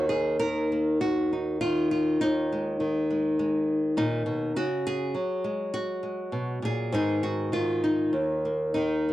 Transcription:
0, 0, Header, 1, 2, 480
1, 0, Start_track
1, 0, Key_signature, -6, "minor"
1, 0, Tempo, 600601
1, 1762, Time_signature, 4, 2, 24, 8
1, 2238, Tempo, 587659
1, 5118, Tempo, 602410
1, 6558, Tempo, 626959
1, 7319, End_track
2, 0, Start_track
2, 0, Title_t, "Nylon-string guitar"
2, 0, Program_c, 0, 24
2, 0, Note_on_c, 0, 39, 73
2, 0, Note_on_c, 0, 51, 47
2, 0, Note_on_c, 0, 58, 49
2, 0, Note_on_c, 0, 63, 46
2, 73, Note_on_c, 0, 68, 77
2, 312, Note_off_c, 0, 68, 0
2, 315, Note_on_c, 0, 70, 99
2, 325, Note_off_c, 0, 51, 0
2, 328, Note_on_c, 0, 51, 57
2, 572, Note_off_c, 0, 58, 0
2, 575, Note_on_c, 0, 58, 42
2, 802, Note_off_c, 0, 70, 0
2, 806, Note_on_c, 0, 66, 83
2, 1051, Note_off_c, 0, 63, 0
2, 1060, Note_on_c, 0, 63, 41
2, 1283, Note_off_c, 0, 66, 0
2, 1285, Note_off_c, 0, 51, 0
2, 1286, Note_on_c, 0, 65, 90
2, 1294, Note_on_c, 0, 51, 64
2, 1518, Note_off_c, 0, 65, 0
2, 1528, Note_on_c, 0, 65, 75
2, 1738, Note_off_c, 0, 58, 0
2, 1740, Note_off_c, 0, 63, 0
2, 1761, Note_off_c, 0, 39, 0
2, 1766, Note_on_c, 0, 63, 99
2, 1770, Note_on_c, 0, 39, 66
2, 2017, Note_on_c, 0, 56, 49
2, 2228, Note_off_c, 0, 51, 0
2, 2238, Note_on_c, 0, 51, 59
2, 2239, Note_off_c, 0, 65, 0
2, 2477, Note_off_c, 0, 56, 0
2, 2487, Note_on_c, 0, 56, 47
2, 2712, Note_off_c, 0, 56, 0
2, 2722, Note_on_c, 0, 56, 46
2, 3188, Note_off_c, 0, 63, 0
2, 3193, Note_on_c, 0, 46, 67
2, 3198, Note_on_c, 0, 63, 85
2, 3426, Note_off_c, 0, 46, 0
2, 3429, Note_on_c, 0, 47, 62
2, 3669, Note_off_c, 0, 47, 0
2, 3670, Note_off_c, 0, 51, 0
2, 3673, Note_off_c, 0, 63, 0
2, 3674, Note_off_c, 0, 39, 0
2, 3677, Note_on_c, 0, 49, 73
2, 3680, Note_on_c, 0, 66, 99
2, 3925, Note_on_c, 0, 68, 94
2, 4152, Note_on_c, 0, 54, 58
2, 4153, Note_off_c, 0, 49, 0
2, 4387, Note_off_c, 0, 56, 0
2, 4392, Note_off_c, 0, 66, 0
2, 4397, Note_on_c, 0, 56, 50
2, 4636, Note_on_c, 0, 66, 93
2, 4865, Note_off_c, 0, 56, 0
2, 4875, Note_on_c, 0, 56, 42
2, 5114, Note_on_c, 0, 47, 57
2, 5125, Note_off_c, 0, 68, 0
2, 5351, Note_off_c, 0, 47, 0
2, 5355, Note_on_c, 0, 46, 56
2, 5376, Note_on_c, 0, 68, 77
2, 5594, Note_on_c, 0, 44, 80
2, 5596, Note_off_c, 0, 46, 0
2, 5598, Note_off_c, 0, 54, 0
2, 5599, Note_off_c, 0, 56, 0
2, 5599, Note_off_c, 0, 68, 0
2, 5601, Note_off_c, 0, 66, 0
2, 5601, Note_on_c, 0, 51, 47
2, 5605, Note_on_c, 0, 59, 52
2, 5611, Note_on_c, 0, 63, 52
2, 5611, Note_on_c, 0, 68, 93
2, 5836, Note_off_c, 0, 63, 0
2, 5839, Note_on_c, 0, 66, 76
2, 6061, Note_off_c, 0, 51, 0
2, 6070, Note_on_c, 0, 51, 55
2, 6075, Note_off_c, 0, 68, 0
2, 6078, Note_on_c, 0, 65, 78
2, 6315, Note_off_c, 0, 66, 0
2, 6322, Note_on_c, 0, 63, 61
2, 6527, Note_off_c, 0, 44, 0
2, 6532, Note_off_c, 0, 59, 0
2, 6553, Note_on_c, 0, 39, 62
2, 6559, Note_off_c, 0, 65, 0
2, 6801, Note_on_c, 0, 58, 39
2, 7014, Note_off_c, 0, 63, 0
2, 7024, Note_on_c, 0, 63, 80
2, 7029, Note_off_c, 0, 51, 0
2, 7039, Note_on_c, 0, 51, 56
2, 7279, Note_off_c, 0, 58, 0
2, 7288, Note_on_c, 0, 58, 42
2, 7319, Note_off_c, 0, 39, 0
2, 7319, Note_off_c, 0, 51, 0
2, 7319, Note_off_c, 0, 58, 0
2, 7319, Note_off_c, 0, 63, 0
2, 7319, End_track
0, 0, End_of_file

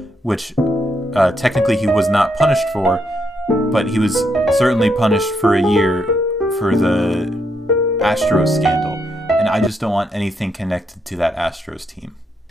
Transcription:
0, 0, Header, 1, 2, 480
1, 0, Start_track
1, 0, Tempo, 645161
1, 437, Time_signature, 4, 2, 24, 8
1, 7194, End_track
2, 0, Start_track
2, 0, Title_t, "Upright piano"
2, 0, Program_c, 0, 0
2, 427, Note_on_c, 0, 49, 60
2, 430, Note_on_c, 0, 59, 56
2, 433, Note_on_c, 0, 64, 69
2, 1122, Note_off_c, 0, 49, 0
2, 1124, Note_off_c, 0, 59, 0
2, 1125, Note_off_c, 0, 64, 0
2, 1155, Note_on_c, 0, 73, 85
2, 1379, Note_off_c, 0, 73, 0
2, 1396, Note_on_c, 0, 75, 96
2, 1787, Note_on_c, 0, 76, 97
2, 1798, Note_off_c, 0, 75, 0
2, 2121, Note_on_c, 0, 77, 90
2, 2127, Note_off_c, 0, 76, 0
2, 2591, Note_on_c, 0, 47, 48
2, 2594, Note_on_c, 0, 57, 45
2, 2600, Note_on_c, 0, 63, 59
2, 2605, Note_on_c, 0, 69, 82
2, 2613, Note_off_c, 0, 77, 0
2, 3086, Note_on_c, 0, 71, 79
2, 3095, Note_off_c, 0, 69, 0
2, 3235, Note_off_c, 0, 71, 0
2, 3235, Note_on_c, 0, 75, 89
2, 3284, Note_off_c, 0, 47, 0
2, 3286, Note_off_c, 0, 57, 0
2, 3288, Note_off_c, 0, 63, 0
2, 3315, Note_off_c, 0, 75, 0
2, 3329, Note_on_c, 0, 73, 102
2, 3547, Note_off_c, 0, 73, 0
2, 3567, Note_on_c, 0, 71, 85
2, 3802, Note_on_c, 0, 69, 87
2, 3809, Note_off_c, 0, 71, 0
2, 4023, Note_off_c, 0, 69, 0
2, 4045, Note_on_c, 0, 65, 78
2, 4194, Note_on_c, 0, 68, 80
2, 4195, Note_off_c, 0, 65, 0
2, 4274, Note_off_c, 0, 68, 0
2, 4284, Note_on_c, 0, 69, 99
2, 4526, Note_on_c, 0, 70, 71
2, 4527, Note_off_c, 0, 69, 0
2, 4765, Note_on_c, 0, 67, 80
2, 4768, Note_off_c, 0, 70, 0
2, 4992, Note_on_c, 0, 46, 54
2, 4996, Note_on_c, 0, 69, 52
2, 5001, Note_on_c, 0, 62, 56
2, 5451, Note_off_c, 0, 67, 0
2, 5723, Note_on_c, 0, 70, 82
2, 5959, Note_on_c, 0, 72, 83
2, 5967, Note_off_c, 0, 70, 0
2, 6110, Note_on_c, 0, 75, 91
2, 6112, Note_off_c, 0, 72, 0
2, 6165, Note_off_c, 0, 46, 0
2, 6167, Note_off_c, 0, 69, 0
2, 6169, Note_off_c, 0, 62, 0
2, 6190, Note_on_c, 0, 51, 61
2, 6195, Note_on_c, 0, 54, 61
2, 6200, Note_on_c, 0, 61, 63
2, 6438, Note_on_c, 0, 78, 104
2, 6448, Note_off_c, 0, 75, 0
2, 6883, Note_off_c, 0, 51, 0
2, 6886, Note_off_c, 0, 54, 0
2, 6888, Note_off_c, 0, 61, 0
2, 6915, Note_on_c, 0, 76, 99
2, 6931, Note_off_c, 0, 78, 0
2, 7151, Note_on_c, 0, 44, 52
2, 7155, Note_on_c, 0, 54, 47
2, 7157, Note_on_c, 0, 75, 92
2, 7161, Note_on_c, 0, 60, 63
2, 7163, Note_off_c, 0, 76, 0
2, 7194, Note_off_c, 0, 44, 0
2, 7194, Note_off_c, 0, 54, 0
2, 7194, Note_off_c, 0, 60, 0
2, 7194, Note_off_c, 0, 75, 0
2, 7194, End_track
0, 0, End_of_file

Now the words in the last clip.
which uh, technically he was not punished for, but he was certainly punished for a year for the Astros scandal. And I just don't want anything connected to that Astros team.